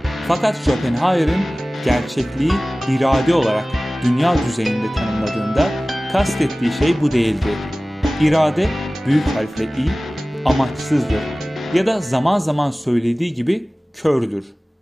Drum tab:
HH |--x---x---x---x-|--x---x---x---x-|--x---x---x---x-|--x---x---x---x-|
SD |----o-------o--o|----o-------o---|----o-------o---|----o-------o--o|
BD |o---o---o---o---|o---o---o---o---|o---o---o---o---|o---o---o---o---|

HH |--x---x---x-----|
SD |----o--o--------|
BD |o---o---o-------|